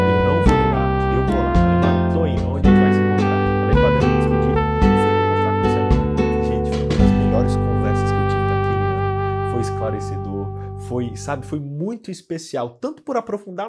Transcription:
Already playing: fingered electric bass F#2, nylon-string guitar F#2 A3 D4 F#4, flugelhorn B4
0.19 kick, closed hi-hat
0.46 fingered electric bass C2, nylon-string guitar C3 A#3 D#4 G4, flugelhorn A4, kick, cross-stick, closed hi-hat
0.73 flugelhorn G4, closed hi-hat
1.00 closed hi-hat
1.27 nylon-string guitar A3 D#4 G4, flugelhorn F4, kick, closed hi-hat
1.54 fingered electric bass F2, nylon-string guitar F3, kick, cross-stick, closed hi-hat
1.82 nylon-string guitar A3 D#4 G4, closed hi-hat
2.10 closed hi-hat
2.37 kick, cross-stick, closed hi-hat
2.64 fingered electric bass G2, nylon-string guitar G3 B3 F#4 A4, flugelhorn F#4, kick, closed hi-hat
2.91 closed hi-hat
3.18 nylon-string guitar B3 A4, flugelhorn G4, cross-stick, closed hi-hat
3.45 kick, closed hi-hat
3.73 fingered electric bass D2, nylon-string guitar D3, flugelhorn B4, kick, closed hi-hat
4.00 nylon-string guitar B3 F#4 A4, flugelhorn G4, cross-stick, closed hi-hat
4.27 flugelhorn G4, closed hi-hat
4.54 flugelhorn A4, kick, closed hi-hat
4.81 fingered electric bass G2, nylon-string guitar G3 B3 F#4 A4, kick, cross-stick, closed hi-hat
5.09 closed hi-hat
5.36 closed hi-hat
5.63 nylon-string guitar B3 F#4 A4, kick, closed hi-hat
5.90 fingered electric bass D2, nylon-string guitar D3, kick, cross-stick, closed hi-hat
6.17 nylon-string guitar B3 F#4 A4, closed hi-hat
6.45 closed hi-hat
6.72 snare
6.90 snare
6.97 fingered electric bass G1, nylon-string guitar G3 B3, flugelhorn G4, kick, crash
7.04 nylon-string guitar A4

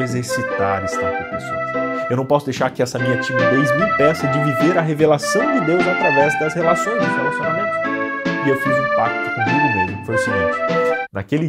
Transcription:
0.09 upright bass G1
0.29 accordion C5
0.47 steel-string acoustic guitar B3 D4 G4 B4, accordion D5
0.70 accordion E5
0.90 steel-string acoustic guitar B3 D4 G4 B4, accordion E5
1.12 accordion G5
1.21 accordion F5
1.31 upright bass C2, accordion E5
1.41 accordion F5
1.48 accordion E5
1.74 steel-string acoustic guitar C4 E4 G4 B4
2.56 upright bass C2, kick, closed hi-hat
2.97 steel-string acoustic guitar C4 E4 G4 C5, accordion C5, closed hi-hat
3.39 steel-string acoustic guitar C4 E4 G4 C5, accordion D5, snare, closed hi-hat
3.78 upright bass F2, accordion E5, kick, closed hi-hat
4.14 accordion F5
4.19 steel-string acoustic guitar C4 F4 G4 A4, accordion E5, closed hi-hat
4.60 steel-string acoustic guitar C4 F4 G4 A4, snare, closed hi-hat
4.99 upright bass D2, kick, closed hi-hat
5.22 accordion D5
5.39 steel-string acoustic guitar C4 D4 F4 A4, accordion E5, closed hi-hat
5.61 accordion F5
5.79 steel-string acoustic guitar C4 D4 F4 A4, accordion F5, snare, closed hi-hat
6.02 accordion A5
6.20 upright bass E2, accordion G5, kick, closed hi-hat
6.43 accordion F5
6.60 steel-string acoustic guitar G3 B3 E4 G4, accordion E5, closed hi-hat
6.85 accordion D5
6.99 steel-string acoustic guitar G3 B3 E4 G4, accordion B4, snare, closed hi-hat
7.43 upright bass A1, accordion E5, kick, closed hi-hat
7.84 steel-string acoustic guitar A3 C#4 E4 A4, accordion C#5, closed hi-hat
8.25 steel-string acoustic guitar A3 C#4 E4 A4, accordion C#5, snare, closed hi-hat
8.65 upright bass D2, accordion D5, kick, closed hi-hat
9.05 steel-string acoustic guitar D4 E4 F4 A4, accordion F5, closed hi-hat
9.38 accordion G5
9.46 steel-string acoustic guitar D4 E4 F4 A4, accordion A5, snare, closed hi-hat
9.88 upright bass G1, kick, closed hi-hat
10.11 accordion C5
10.27 steel-string acoustic guitar B3 D4 G4 B4, accordion D5, closed hi-hat
10.52 accordion E5
10.68 steel-string acoustic guitar B3 D4 G4 B4, accordion E5, snare, closed hi-hat
10.91 accordion G5

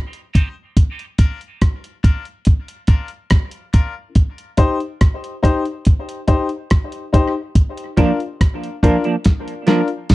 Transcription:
0.13 closed hi-hat
0.33 clean electric guitar C4 D#4 G4, upright piano D#4 G4 C5, kick, closed hi-hat
0.77 kick, closed hi-hat
0.99 closed hi-hat
1.18 upright piano D4 F4 A#4, kick, closed hi-hat
1.41 closed hi-hat
1.61 kick, cross-stick, closed hi-hat
1.84 closed hi-hat
2.03 upright piano D4 F4 A#4, kick, closed hi-hat
2.25 closed hi-hat
2.45 kick, closed hi-hat
2.68 closed hi-hat
2.87 upright piano D4 F4 A#4, kick, closed hi-hat
3.08 closed hi-hat
3.30 kick, cross-stick, closed hi-hat
3.51 closed hi-hat
3.73 upright piano D4 F4 A#4, kick, closed hi-hat
4.15 kick, closed hi-hat
4.38 closed hi-hat
4.57 upright piano D#4 G4 C5, kick, closed hi-hat
4.80 closed hi-hat
5.01 kick, cross-stick, closed hi-hat
5.24 closed hi-hat
5.43 upright piano D#4 G4 C5, kick, cross-stick, closed hi-hat
5.65 closed hi-hat
5.85 kick, closed hi-hat
6.09 closed hi-hat
6.27 upright piano D#4 G4 C5, kick, closed hi-hat
6.49 closed hi-hat
6.70 kick, cross-stick, closed hi-hat
6.92 closed hi-hat
7.13 upright piano D#4 G4 C5, kick, closed hi-hat
7.55 kick, closed hi-hat
7.77 closed hi-hat
7.97 clean electric guitar F3 A#3 D4, upright piano D4 F4 A#4, kick, closed hi-hat
8.20 closed hi-hat
8.41 kick, cross-stick, closed hi-hat
8.64 closed hi-hat
8.83 clean electric guitar F3 A#3 D4, upright piano D4 F4 A#4, kick, closed hi-hat
9.04 clean electric guitar F3 A#3 D4, closed hi-hat
9.24 kick, snare, closed hi-hat
9.48 closed hi-hat
9.67 clean electric guitar F3 A#3 D4, upright piano D4 F4 A#4, snare, closed hi-hat
9.88 closed hi-hat
10.09 kick, snare, closed hi-hat

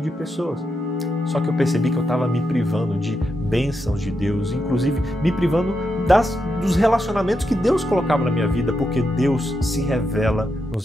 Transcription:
Already playing: ambient pad E3 B3 D4 G#4
3.21 808-style bass F#1, ambient pad F#3 A3 C#4 A4
3.88 808-style bass F#1
4.98 808-style bass F#1, ambient pad B3
6.08 808-style bass F#1
6.74 808-style bass E1, ambient pad E3 D4 G#4
7.41 808-style bass E1
8.51 808-style bass E1
9.39 808-style bass G#1
9.50 808-style bass E1
9.61 808-style bass G#1
10.27 808-style bass F#1, ambient pad F#3 A3 C#4 A4

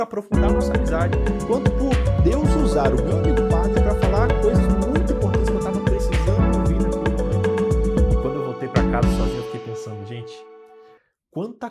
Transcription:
0.32 808-style bass C#2, synth keys G#3 B3 C#4 F4, ambient pad B4 F5 C#6, kick, low conga, shaker
0.37 synth keys B4
0.48 kalimba G#4, high conga, shaker
0.60 kalimba C#5, shaker
0.75 kick, cross-stick, high conga, shaker
0.86 kalimba B4, shaker
1.00 mid tom, shaker
1.13 kalimba G#4, kick, cross-stick
1.26 kalimba G#4, cross-stick, high conga, shaker
1.40 low conga, shaker
1.53 high conga, shaker
1.66 808-style bass G#1, kalimba B4, kick, cross-stick, high conga, shaker
1.80 shaker
1.92 808-style bass B1, clap, shaker
2.06 kalimba C#5, mid tom, shaker
2.18 808-style bass B1, low conga
2.32 kalimba C#5, shaker
2.43 808-style bass F#1, synth keys F#3 A3 C#4 E4, ambient pad A4 F#5 E6, kick, low conga, shaker
2.48 synth keys A4
2.59 kalimba A4, high conga, shaker
2.71 kalimba C#5, shaker
2.85 kick, cross-stick, high conga, shaker
2.97 kalimba B4, shaker
3.11 mid tom, shaker
3.24 kalimba A4, synth keys F#5, kick
3.37 kalimba A4, cross-stick, high conga, shaker
3.50 synth keys A5, kick, low conga, shaker
3.63 high conga, shaker
3.76 808-style bass C#2, kalimba B4, synth keys F#5, kick, cross-stick, high conga, shaker
3.90 shaker
4.02 808-style bass F#1, synth keys F#3 A3 C#4 E4 G#4 E5, kick, cross-stick, clap, shaker
4.11 synth keys A4
4.16 mid tom, shaker
4.29 808-style bass F#1, synth keys C#5, kalimba C#5, cross-stick, low conga
4.42 shaker
4.53 808-style bass B1, synth keys F#3 A3 B3 D4, ambient pad B4 A5 D6, kick, low conga, shaker
4.58 synth keys A4
4.69 kalimba A4, high conga, shaker
4.82 kalimba C#5, shaker
4.96 kick, cross-stick, high conga, shaker
5.07 kalimba B4, shaker
5.21 mid tom, shaker
5.34 kalimba A4, kick, cross-stick
5.47 kalimba A4, cross-stick, high conga, shaker
5.61 low conga, shaker
5.74 high conga, shaker
5.87 808-style bass F#1, kalimba B4, kick, cross-stick, high conga, shaker
6.01 shaker
6.13 808-style bass A1, clap, shaker
6.27 kalimba C#5, mid tom, shaker
6.37 808-style bass A1, synth keys F#3 A3 C#4 E4, ambient pad A4 F#5 C#6, low conga
6.42 synth keys A4
6.53 kalimba C#5, shaker
6.65 kick, low conga, shaker
6.80 kalimba A4, high conga, shaker
6.92 kalimba C#5, shaker
7.06 kick, cross-stick, high conga, shaker
7.18 kalimba B4, shaker
7.32 mid tom, shaker
7.44 kalimba A4, cross-stick, high conga, shaker
7.58 kalimba A4, cross-stick, high conga, shaker
7.71 kick, low conga, shaker
7.84 high conga, shaker
7.97 808-style bass C#2, kalimba B4, kick, high conga, shaker
8.11 808-style bass A1, shaker
8.76 808-style bass F#1, synth keys F#3 C#4 E4 A4, kalimba A4, kick, snare, high conga
9.03 808-style bass F#1, synth keys F#3 C#4 E4 A4, kalimba A4, kick, crash, high conga

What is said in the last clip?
aprofundar nossa amizade, quanto por Deus usar o meu amigo padre para falar coisas muito importantes que eu estava precisando ouvir naquele momento. E quando eu voltei para casa sozinho, eu fiquei pensando, gente, quanta